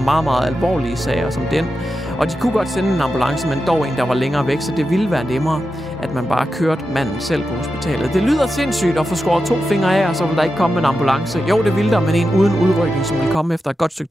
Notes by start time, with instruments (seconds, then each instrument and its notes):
Already playing: grand piano A#1, double bass section A#1, harp A#2 F3 F4, viola section C3 F4, cello section F4, violin section C#5 F5
0.10 harp C#4
0.24 viola section A#3 C#4, grand piano C#4, violin section C5 C#5
0.35 harp F4
0.60 harp C#4, viola section C#4 F4, grand piano F4 C#5, violin section C#5 F5
0.85 harp F4
0.97 grand piano F2, viola section A#3 C#4, cello section A4, violin section C5 C#5
1.09 harp C#4
1.34 harp F3, viola section C#4 F4, grand piano F4 C#5, cello section A#4, violin section C#5 F5
1.59 harp C#4
1.70 viola section A#3 C#4, grand piano C#4, violin section C5 C#5
1.82 harp F4
2.05 grand piano C2, double bass section C2, harp C3, cello section C4, violin section C5
2.10 viola section G3 E5, violin section A5
2.33 harp C4
2.44 grand piano A3
2.82 harp C4, grand piano E4 C5
3.08 harp G4
3.19 grand piano G2, cello section E4
3.32 harp C4
3.57 harp G3, cello section F4, violin section A#4, grand piano C5 E5
3.83 harp C4
3.96 grand piano G3
4.09 harp E4
4.36 double bass section D2, grand piano D2, harp D3, viola section F3 E4, cello section E4, violin section A4 A5
4.62 harp F3
4.76 grand piano A3
5.15 grand piano F3 A4, violin section D5
5.56 grand piano A2, violin section C5
5.96 cello section C4, harp D4, grand piano E4 F4, violin section A#4 C5
6.37 grand piano A3, violin section A4
6.76 grand piano D2, double bass section D2, harp D3, french horn section F3 D4, cello section D4, viola section F4 A4, violin section D5
6.98 grand piano A4
7.15 harp D4, grand piano F4, viola section A#4
7.36 grand piano A4
7.54 grand piano F4, viola section A4 C5, violin section F5
7.73 grand piano A4, harp D5
7.93 grand piano F3, cello section E4, viola section D5, violin section E5
8.11 grand piano A4, harp A5
8.30 grand piano F4, cello section F4, viola section A4 D5, violin section F5
8.49 grand piano A4, harp D5
8.68 grand piano F4, viola section A4
8.87 grand piano A4
9.06 grand piano D2, harp D3, cello section E4, viola section G4 A4, violin section E5 F5
9.24 grand piano F3
9.43 viola section F3, grand piano A3, harp D4
9.62 grand piano A4
9.81 grand piano F3, viola section A4 C5
9.99 grand piano A4, harp D5
10.18 cello section D4, grand piano F4, violin section D5, viola section D5, harp F5
10.37 grand piano A4, harp A5
10.56 double bass section A#1, cello section A#3, grand piano F4, viola section G4 D5, violin section A#4, harp F5
10.75 grand piano F4, harp D5
10.94 grand piano F4, viola section F4
11.13 harp F4, grand piano A4
11.30 double bass section A1, grand piano A1, harp A2, french horn section G3 E4, cello section C4, viola section A4 C5, violin section C5 E5
11.50 harp E3, grand piano A4
11.70 harp E4, grand piano G4, viola section G4
11.89 harp G4, grand piano A4
12.08 viola section F3 C5, grand piano G4, harp A4, violin section D5
12.25 grand piano A4, harp E5
12.43 cello section D4, viola section E4, grand piano G4, violin section D5, harp G5
12.62 grand piano A4, harp A5
12.81 cello section E4, grand piano G4, viola section G4 A4, violin section C5 E5
13.00 grand piano A4, harp E5
13.17 grand piano G4, harp A4, viola section D5